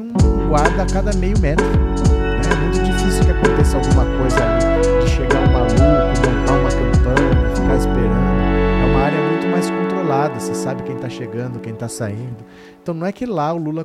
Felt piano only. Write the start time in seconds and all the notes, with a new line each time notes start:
0.15 F#3 C#4
0.20 E4 A4
1.57 F#3 C#4 E4
1.61 A4
2.01 F#3 C#4
2.06 E4 A4
3.42 F#3 C#4 E4
3.46 A4
3.88 C#4
3.92 E4 B4
5.29 C#4 E4
5.33 B4
5.73 C#4 E4
5.81 B4
7.15 C#4 E4
7.19 B4
7.57 F#3 C#4
7.65 E4
7.69 A4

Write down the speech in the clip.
um guarda a cada meio metro. Né? É muito difícil que aconteça alguma coisa ali de chegar um maluco, montar uma campana, ficar esperando. É uma área muito mais controlada, você sabe quem está chegando, quem está saindo. Então não é que lá o Lula